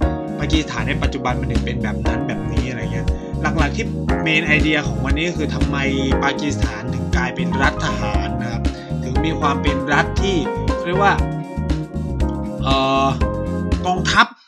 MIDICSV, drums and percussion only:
0, 0, Header, 1, 2, 480
1, 0, Start_track
1, 0, Tempo, 507614
1, 16, Time_signature, 4, 2, 24, 8
1, 13393, End_track
2, 0, Start_track
2, 0, Title_t, "Drums"
2, 20, Note_on_c, 9, 42, 62
2, 21, Note_on_c, 9, 36, 105
2, 27, Note_on_c, 9, 62, 33
2, 27, Note_on_c, 9, 64, 73
2, 115, Note_off_c, 9, 42, 0
2, 116, Note_off_c, 9, 36, 0
2, 121, Note_off_c, 9, 62, 0
2, 121, Note_off_c, 9, 64, 0
2, 261, Note_on_c, 9, 46, 53
2, 263, Note_on_c, 9, 63, 83
2, 356, Note_off_c, 9, 46, 0
2, 357, Note_off_c, 9, 63, 0
2, 400, Note_on_c, 9, 63, 75
2, 494, Note_off_c, 9, 63, 0
2, 500, Note_on_c, 9, 42, 63
2, 501, Note_on_c, 9, 36, 120
2, 510, Note_on_c, 9, 62, 43
2, 514, Note_on_c, 9, 38, 122
2, 594, Note_off_c, 9, 42, 0
2, 596, Note_off_c, 9, 36, 0
2, 605, Note_off_c, 9, 62, 0
2, 609, Note_off_c, 9, 38, 0
2, 627, Note_on_c, 9, 62, 40
2, 722, Note_off_c, 9, 62, 0
2, 744, Note_on_c, 9, 64, 86
2, 747, Note_on_c, 9, 46, 86
2, 839, Note_off_c, 9, 64, 0
2, 841, Note_off_c, 9, 46, 0
2, 878, Note_on_c, 9, 64, 93
2, 973, Note_off_c, 9, 64, 0
2, 979, Note_on_c, 9, 42, 67
2, 983, Note_on_c, 9, 36, 125
2, 998, Note_on_c, 9, 62, 41
2, 1074, Note_off_c, 9, 42, 0
2, 1078, Note_off_c, 9, 36, 0
2, 1092, Note_off_c, 9, 62, 0
2, 1229, Note_on_c, 9, 46, 66
2, 1234, Note_on_c, 9, 63, 54
2, 1323, Note_off_c, 9, 46, 0
2, 1329, Note_off_c, 9, 63, 0
2, 1362, Note_on_c, 9, 63, 76
2, 1456, Note_off_c, 9, 63, 0
2, 1457, Note_on_c, 9, 42, 64
2, 1468, Note_on_c, 9, 36, 118
2, 1474, Note_on_c, 9, 38, 112
2, 1552, Note_off_c, 9, 42, 0
2, 1562, Note_off_c, 9, 36, 0
2, 1568, Note_off_c, 9, 38, 0
2, 1709, Note_on_c, 9, 63, 83
2, 1712, Note_on_c, 9, 46, 62
2, 1804, Note_off_c, 9, 63, 0
2, 1807, Note_off_c, 9, 46, 0
2, 1947, Note_on_c, 9, 42, 67
2, 1949, Note_on_c, 9, 36, 125
2, 1955, Note_on_c, 9, 62, 35
2, 1955, Note_on_c, 9, 64, 76
2, 2041, Note_off_c, 9, 42, 0
2, 2044, Note_off_c, 9, 36, 0
2, 2050, Note_off_c, 9, 62, 0
2, 2050, Note_off_c, 9, 64, 0
2, 2088, Note_on_c, 9, 62, 40
2, 2182, Note_off_c, 9, 62, 0
2, 2187, Note_on_c, 9, 46, 53
2, 2187, Note_on_c, 9, 63, 91
2, 2281, Note_off_c, 9, 46, 0
2, 2281, Note_off_c, 9, 63, 0
2, 2322, Note_on_c, 9, 63, 82
2, 2417, Note_off_c, 9, 63, 0
2, 2426, Note_on_c, 9, 42, 66
2, 2430, Note_on_c, 9, 36, 116
2, 2441, Note_on_c, 9, 38, 125
2, 2520, Note_off_c, 9, 42, 0
2, 2524, Note_off_c, 9, 36, 0
2, 2535, Note_off_c, 9, 38, 0
2, 2554, Note_on_c, 9, 62, 41
2, 2648, Note_off_c, 9, 62, 0
2, 2670, Note_on_c, 9, 64, 89
2, 2674, Note_on_c, 9, 46, 75
2, 2765, Note_off_c, 9, 64, 0
2, 2769, Note_off_c, 9, 46, 0
2, 2798, Note_on_c, 9, 64, 88
2, 2893, Note_off_c, 9, 64, 0
2, 2908, Note_on_c, 9, 42, 67
2, 2911, Note_on_c, 9, 36, 119
2, 3002, Note_off_c, 9, 42, 0
2, 3005, Note_off_c, 9, 36, 0
2, 3041, Note_on_c, 9, 62, 37
2, 3136, Note_off_c, 9, 62, 0
2, 3153, Note_on_c, 9, 63, 52
2, 3158, Note_on_c, 9, 46, 61
2, 3247, Note_off_c, 9, 63, 0
2, 3253, Note_off_c, 9, 46, 0
2, 3274, Note_on_c, 9, 63, 81
2, 3369, Note_off_c, 9, 63, 0
2, 3385, Note_on_c, 9, 62, 35
2, 3389, Note_on_c, 9, 42, 66
2, 3394, Note_on_c, 9, 36, 107
2, 3406, Note_on_c, 9, 38, 116
2, 3479, Note_off_c, 9, 62, 0
2, 3484, Note_off_c, 9, 42, 0
2, 3488, Note_off_c, 9, 36, 0
2, 3500, Note_off_c, 9, 38, 0
2, 3518, Note_on_c, 9, 62, 37
2, 3613, Note_off_c, 9, 62, 0
2, 3622, Note_on_c, 9, 63, 80
2, 3641, Note_on_c, 9, 38, 40
2, 3642, Note_on_c, 9, 46, 60
2, 3717, Note_off_c, 9, 63, 0
2, 3735, Note_off_c, 9, 38, 0
2, 3736, Note_off_c, 9, 46, 0
2, 3869, Note_on_c, 9, 36, 110
2, 3870, Note_on_c, 9, 42, 70
2, 3872, Note_on_c, 9, 64, 78
2, 3964, Note_off_c, 9, 36, 0
2, 3965, Note_off_c, 9, 42, 0
2, 3966, Note_off_c, 9, 64, 0
2, 4006, Note_on_c, 9, 62, 38
2, 4100, Note_off_c, 9, 62, 0
2, 4103, Note_on_c, 9, 63, 86
2, 4105, Note_on_c, 9, 46, 59
2, 4197, Note_off_c, 9, 63, 0
2, 4199, Note_off_c, 9, 46, 0
2, 4235, Note_on_c, 9, 63, 78
2, 4330, Note_off_c, 9, 63, 0
2, 4343, Note_on_c, 9, 42, 66
2, 4346, Note_on_c, 9, 36, 115
2, 4358, Note_on_c, 9, 38, 115
2, 4437, Note_off_c, 9, 42, 0
2, 4441, Note_off_c, 9, 36, 0
2, 4452, Note_off_c, 9, 38, 0
2, 4585, Note_on_c, 9, 64, 91
2, 4586, Note_on_c, 9, 46, 84
2, 4679, Note_off_c, 9, 64, 0
2, 4680, Note_off_c, 9, 46, 0
2, 4711, Note_on_c, 9, 64, 84
2, 4805, Note_off_c, 9, 64, 0
2, 4817, Note_on_c, 9, 42, 73
2, 4824, Note_on_c, 9, 36, 127
2, 4834, Note_on_c, 9, 62, 46
2, 4911, Note_off_c, 9, 42, 0
2, 4918, Note_off_c, 9, 36, 0
2, 4929, Note_off_c, 9, 62, 0
2, 4952, Note_on_c, 9, 62, 37
2, 5047, Note_off_c, 9, 62, 0
2, 5062, Note_on_c, 9, 46, 66
2, 5062, Note_on_c, 9, 63, 59
2, 5156, Note_off_c, 9, 46, 0
2, 5156, Note_off_c, 9, 63, 0
2, 5187, Note_on_c, 9, 63, 69
2, 5282, Note_off_c, 9, 63, 0
2, 5294, Note_on_c, 9, 42, 61
2, 5301, Note_on_c, 9, 62, 34
2, 5306, Note_on_c, 9, 36, 107
2, 5311, Note_on_c, 9, 38, 103
2, 5389, Note_off_c, 9, 42, 0
2, 5395, Note_off_c, 9, 62, 0
2, 5400, Note_off_c, 9, 36, 0
2, 5406, Note_off_c, 9, 38, 0
2, 5531, Note_on_c, 9, 63, 78
2, 5550, Note_on_c, 9, 38, 42
2, 5551, Note_on_c, 9, 46, 57
2, 5626, Note_off_c, 9, 63, 0
2, 5645, Note_off_c, 9, 38, 0
2, 5646, Note_off_c, 9, 46, 0
2, 5780, Note_on_c, 9, 42, 58
2, 5784, Note_on_c, 9, 36, 112
2, 5785, Note_on_c, 9, 64, 77
2, 5875, Note_off_c, 9, 42, 0
2, 5878, Note_off_c, 9, 36, 0
2, 5879, Note_off_c, 9, 64, 0
2, 5912, Note_on_c, 9, 62, 43
2, 6006, Note_off_c, 9, 62, 0
2, 6019, Note_on_c, 9, 63, 83
2, 6024, Note_on_c, 9, 46, 58
2, 6113, Note_off_c, 9, 63, 0
2, 6118, Note_off_c, 9, 46, 0
2, 6149, Note_on_c, 9, 63, 82
2, 6243, Note_off_c, 9, 63, 0
2, 6260, Note_on_c, 9, 42, 66
2, 6262, Note_on_c, 9, 36, 120
2, 6266, Note_on_c, 9, 62, 39
2, 6274, Note_on_c, 9, 38, 117
2, 6354, Note_off_c, 9, 42, 0
2, 6357, Note_off_c, 9, 36, 0
2, 6361, Note_off_c, 9, 62, 0
2, 6369, Note_off_c, 9, 38, 0
2, 6385, Note_on_c, 9, 62, 35
2, 6479, Note_off_c, 9, 62, 0
2, 6501, Note_on_c, 9, 46, 77
2, 6502, Note_on_c, 9, 64, 90
2, 6596, Note_off_c, 9, 46, 0
2, 6597, Note_off_c, 9, 64, 0
2, 6628, Note_on_c, 9, 64, 82
2, 6723, Note_off_c, 9, 64, 0
2, 6736, Note_on_c, 9, 42, 69
2, 6742, Note_on_c, 9, 36, 118
2, 6744, Note_on_c, 9, 62, 41
2, 6831, Note_off_c, 9, 42, 0
2, 6837, Note_off_c, 9, 36, 0
2, 6839, Note_off_c, 9, 62, 0
2, 6871, Note_on_c, 9, 62, 32
2, 6965, Note_off_c, 9, 62, 0
2, 6984, Note_on_c, 9, 46, 60
2, 6984, Note_on_c, 9, 63, 52
2, 7078, Note_off_c, 9, 63, 0
2, 7079, Note_off_c, 9, 46, 0
2, 7108, Note_on_c, 9, 63, 79
2, 7202, Note_off_c, 9, 63, 0
2, 7217, Note_on_c, 9, 42, 63
2, 7224, Note_on_c, 9, 36, 109
2, 7234, Note_on_c, 9, 38, 94
2, 7312, Note_off_c, 9, 42, 0
2, 7318, Note_off_c, 9, 36, 0
2, 7329, Note_off_c, 9, 38, 0
2, 7351, Note_on_c, 9, 62, 35
2, 7445, Note_off_c, 9, 62, 0
2, 7455, Note_on_c, 9, 63, 74
2, 7470, Note_on_c, 9, 38, 43
2, 7471, Note_on_c, 9, 46, 57
2, 7549, Note_off_c, 9, 63, 0
2, 7565, Note_off_c, 9, 38, 0
2, 7566, Note_off_c, 9, 46, 0
2, 7697, Note_on_c, 9, 42, 65
2, 7700, Note_on_c, 9, 36, 116
2, 7792, Note_off_c, 9, 42, 0
2, 7795, Note_off_c, 9, 36, 0
2, 7834, Note_on_c, 9, 42, 44
2, 7929, Note_off_c, 9, 42, 0
2, 7932, Note_on_c, 9, 63, 81
2, 7939, Note_on_c, 9, 46, 56
2, 8027, Note_off_c, 9, 63, 0
2, 8033, Note_off_c, 9, 46, 0
2, 8061, Note_on_c, 9, 42, 44
2, 8066, Note_on_c, 9, 63, 72
2, 8155, Note_off_c, 9, 42, 0
2, 8161, Note_off_c, 9, 63, 0
2, 8177, Note_on_c, 9, 36, 102
2, 8187, Note_on_c, 9, 38, 115
2, 8271, Note_off_c, 9, 36, 0
2, 8282, Note_off_c, 9, 38, 0
2, 8294, Note_on_c, 9, 42, 48
2, 8305, Note_on_c, 9, 62, 41
2, 8389, Note_off_c, 9, 42, 0
2, 8399, Note_off_c, 9, 62, 0
2, 8412, Note_on_c, 9, 46, 83
2, 8422, Note_on_c, 9, 64, 82
2, 8507, Note_off_c, 9, 46, 0
2, 8517, Note_off_c, 9, 64, 0
2, 8542, Note_on_c, 9, 64, 79
2, 8548, Note_on_c, 9, 42, 55
2, 8637, Note_off_c, 9, 64, 0
2, 8642, Note_off_c, 9, 42, 0
2, 8650, Note_on_c, 9, 42, 64
2, 8656, Note_on_c, 9, 36, 116
2, 8744, Note_off_c, 9, 42, 0
2, 8751, Note_off_c, 9, 36, 0
2, 8783, Note_on_c, 9, 42, 50
2, 8877, Note_off_c, 9, 42, 0
2, 8903, Note_on_c, 9, 46, 61
2, 8997, Note_off_c, 9, 46, 0
2, 9022, Note_on_c, 9, 42, 45
2, 9024, Note_on_c, 9, 63, 74
2, 9117, Note_off_c, 9, 42, 0
2, 9118, Note_off_c, 9, 63, 0
2, 9140, Note_on_c, 9, 36, 104
2, 9145, Note_on_c, 9, 38, 90
2, 9234, Note_off_c, 9, 36, 0
2, 9239, Note_off_c, 9, 38, 0
2, 9265, Note_on_c, 9, 42, 54
2, 9266, Note_on_c, 9, 62, 28
2, 9360, Note_off_c, 9, 42, 0
2, 9361, Note_off_c, 9, 62, 0
2, 9377, Note_on_c, 9, 63, 75
2, 9382, Note_on_c, 9, 46, 61
2, 9471, Note_off_c, 9, 63, 0
2, 9477, Note_off_c, 9, 46, 0
2, 9513, Note_on_c, 9, 42, 42
2, 9608, Note_off_c, 9, 42, 0
2, 9614, Note_on_c, 9, 42, 65
2, 9619, Note_on_c, 9, 36, 113
2, 9628, Note_on_c, 9, 62, 35
2, 9709, Note_off_c, 9, 42, 0
2, 9713, Note_off_c, 9, 36, 0
2, 9722, Note_off_c, 9, 62, 0
2, 9749, Note_on_c, 9, 62, 38
2, 9752, Note_on_c, 9, 42, 42
2, 9843, Note_off_c, 9, 62, 0
2, 9847, Note_off_c, 9, 42, 0
2, 9853, Note_on_c, 9, 63, 82
2, 9863, Note_on_c, 9, 46, 57
2, 9948, Note_off_c, 9, 63, 0
2, 9957, Note_off_c, 9, 46, 0
2, 9978, Note_on_c, 9, 42, 47
2, 9988, Note_on_c, 9, 63, 69
2, 10072, Note_off_c, 9, 42, 0
2, 10083, Note_off_c, 9, 63, 0
2, 10098, Note_on_c, 9, 36, 112
2, 10099, Note_on_c, 9, 62, 36
2, 10108, Note_on_c, 9, 38, 125
2, 10192, Note_off_c, 9, 36, 0
2, 10194, Note_off_c, 9, 62, 0
2, 10203, Note_off_c, 9, 38, 0
2, 10217, Note_on_c, 9, 42, 54
2, 10223, Note_on_c, 9, 62, 36
2, 10311, Note_off_c, 9, 42, 0
2, 10317, Note_off_c, 9, 62, 0
2, 10333, Note_on_c, 9, 64, 93
2, 10340, Note_on_c, 9, 46, 77
2, 10428, Note_off_c, 9, 64, 0
2, 10434, Note_off_c, 9, 46, 0
2, 10458, Note_on_c, 9, 64, 81
2, 10471, Note_on_c, 9, 42, 51
2, 10553, Note_off_c, 9, 64, 0
2, 10565, Note_off_c, 9, 42, 0
2, 10570, Note_on_c, 9, 42, 68
2, 10577, Note_on_c, 9, 62, 39
2, 10578, Note_on_c, 9, 36, 124
2, 10664, Note_off_c, 9, 42, 0
2, 10672, Note_off_c, 9, 36, 0
2, 10672, Note_off_c, 9, 62, 0
2, 10698, Note_on_c, 9, 62, 30
2, 10701, Note_on_c, 9, 42, 50
2, 10793, Note_off_c, 9, 62, 0
2, 10796, Note_off_c, 9, 42, 0
2, 10815, Note_on_c, 9, 46, 63
2, 10910, Note_off_c, 9, 46, 0
2, 10936, Note_on_c, 9, 63, 78
2, 10941, Note_on_c, 9, 42, 43
2, 11030, Note_off_c, 9, 63, 0
2, 11036, Note_off_c, 9, 42, 0
2, 11052, Note_on_c, 9, 62, 35
2, 11059, Note_on_c, 9, 36, 107
2, 11067, Note_on_c, 9, 38, 89
2, 11146, Note_off_c, 9, 62, 0
2, 11154, Note_off_c, 9, 36, 0
2, 11162, Note_off_c, 9, 38, 0
2, 11181, Note_on_c, 9, 62, 31
2, 11189, Note_on_c, 9, 42, 50
2, 11275, Note_off_c, 9, 62, 0
2, 11283, Note_off_c, 9, 42, 0
2, 11289, Note_on_c, 9, 63, 71
2, 11304, Note_on_c, 9, 46, 61
2, 11384, Note_off_c, 9, 63, 0
2, 11399, Note_off_c, 9, 46, 0
2, 11436, Note_on_c, 9, 42, 43
2, 11530, Note_off_c, 9, 42, 0
2, 11535, Note_on_c, 9, 62, 35
2, 11538, Note_on_c, 9, 36, 97
2, 11539, Note_on_c, 9, 42, 66
2, 11629, Note_off_c, 9, 62, 0
2, 11633, Note_off_c, 9, 36, 0
2, 11634, Note_off_c, 9, 42, 0
2, 11660, Note_on_c, 9, 62, 36
2, 11674, Note_on_c, 9, 42, 47
2, 11755, Note_off_c, 9, 62, 0
2, 11766, Note_on_c, 9, 63, 83
2, 11769, Note_off_c, 9, 42, 0
2, 11777, Note_on_c, 9, 46, 58
2, 11860, Note_off_c, 9, 63, 0
2, 11872, Note_off_c, 9, 46, 0
2, 11893, Note_on_c, 9, 42, 44
2, 11899, Note_on_c, 9, 63, 70
2, 11988, Note_off_c, 9, 42, 0
2, 11994, Note_off_c, 9, 63, 0
2, 12013, Note_on_c, 9, 36, 102
2, 12021, Note_on_c, 9, 38, 122
2, 12108, Note_off_c, 9, 36, 0
2, 12115, Note_off_c, 9, 38, 0
2, 12135, Note_on_c, 9, 42, 57
2, 12135, Note_on_c, 9, 62, 38
2, 12229, Note_off_c, 9, 62, 0
2, 12230, Note_off_c, 9, 42, 0
2, 12246, Note_on_c, 9, 64, 80
2, 12254, Note_on_c, 9, 46, 81
2, 12341, Note_off_c, 9, 64, 0
2, 12348, Note_off_c, 9, 46, 0
2, 12371, Note_on_c, 9, 64, 84
2, 12387, Note_on_c, 9, 42, 56
2, 12466, Note_off_c, 9, 64, 0
2, 12482, Note_off_c, 9, 42, 0
2, 12486, Note_on_c, 9, 42, 71
2, 12491, Note_on_c, 9, 36, 117
2, 12491, Note_on_c, 9, 62, 39
2, 12580, Note_off_c, 9, 42, 0
2, 12586, Note_off_c, 9, 36, 0
2, 12586, Note_off_c, 9, 62, 0
2, 12614, Note_on_c, 9, 42, 55
2, 12619, Note_on_c, 9, 62, 31
2, 12709, Note_off_c, 9, 42, 0
2, 12713, Note_off_c, 9, 62, 0
2, 12730, Note_on_c, 9, 46, 68
2, 12825, Note_off_c, 9, 46, 0
2, 12848, Note_on_c, 9, 63, 64
2, 12852, Note_on_c, 9, 42, 44
2, 12943, Note_off_c, 9, 63, 0
2, 12946, Note_off_c, 9, 42, 0
2, 12971, Note_on_c, 9, 36, 109
2, 12975, Note_on_c, 9, 38, 99
2, 13066, Note_off_c, 9, 36, 0
2, 13069, Note_off_c, 9, 38, 0
2, 13099, Note_on_c, 9, 42, 49
2, 13193, Note_off_c, 9, 42, 0
2, 13204, Note_on_c, 9, 63, 73
2, 13214, Note_on_c, 9, 46, 57
2, 13298, Note_off_c, 9, 63, 0
2, 13309, Note_off_c, 9, 46, 0
2, 13345, Note_on_c, 9, 42, 42
2, 13393, Note_off_c, 9, 42, 0
2, 13393, End_track
0, 0, End_of_file